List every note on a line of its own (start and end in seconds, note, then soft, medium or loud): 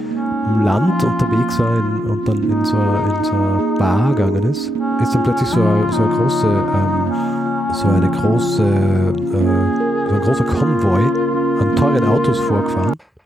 0.11 0.88 A#3 medium
0.11 0.84 C#4 medium
0.49 0.88 F4 medium
0.87 1.21 F3 medium
0.87 1.27 C#4 medium
0.87 1.24 F4 medium
1.26 1.44 A#3 medium
1.26 1.46 F4 medium
1.26 2.01 F4 medium
1.45 1.84 A#3 medium
1.85 2.23 F4 medium
2.23 2.43 C#4 medium
2.43 3.21 A#3 medium
2.43 2.81 D#4 medium
2.43 4.33 D#4 medium
2.81 3.20 G#4 medium
3.20 3.59 D#4 medium
3.59 4.58 A#3 medium
3.59 3.78 G#4 medium
3.79 4.17 D#4 medium
4.17 4.56 G#4 medium
4.57 4.76 C#4 medium
4.75 7.06 C#3 medium
4.75 5.53 A#3 medium
4.75 9.37 A#3 medium
4.75 5.57 C#4 medium
4.75 9.37 F4 medium
5.15 5.53 F4 medium
5.53 5.86 F3 medium
5.53 5.92 C#4 medium
5.53 5.94 F4 medium
5.92 6.10 A#3 medium
5.92 7.09 D#4 medium
5.92 6.11 F4 medium
6.11 6.50 A#3 medium
6.49 6.88 F4 medium
6.88 7.08 C#4 medium
7.07 9.38 C#3 medium
7.07 7.85 A#3 medium
7.07 8.99 C#4 medium
7.46 7.85 F4 medium
7.84 8.18 F3 medium
7.84 8.24 C#4 medium
8.24 8.43 A#3 medium
8.24 8.44 F4 medium
8.82 9.21 F4 medium
9.22 9.40 C#4 medium
9.41 12.94 C#3 medium
9.41 10.39 A#3 medium
9.41 11.72 A#3 medium
9.41 9.80 C#4 medium
9.41 12.94 F4 medium
9.41 10.15 G#4 medium
9.80 10.19 A#4 medium
10.18 10.57 C#4 medium
10.18 10.59 G#4 medium
10.57 11.56 A#3 medium
10.57 11.34 F4 medium
10.76 10.95 F4 medium
10.94 11.14 C#4 medium
11.15 11.34 A#4 medium
11.34 11.71 C#4 medium
11.34 12.52 F4 medium
11.72 12.94 G#3 medium
11.72 12.72 A#3 loud
11.72 12.11 C#4 medium
12.10 12.50 A#4 medium
12.50 12.89 C#4 medium
12.50 12.92 D#4 medium
12.88 12.94 A#3 medium
12.88 12.94 C#4 medium